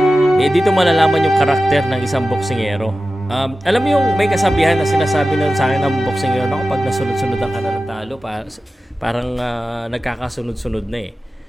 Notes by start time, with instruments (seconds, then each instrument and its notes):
Already playing: cello D3, viola F#4, violin F#5
0.41 cello G2, viola G4, violin G5
3.67 cello G2, viola G4, violin G5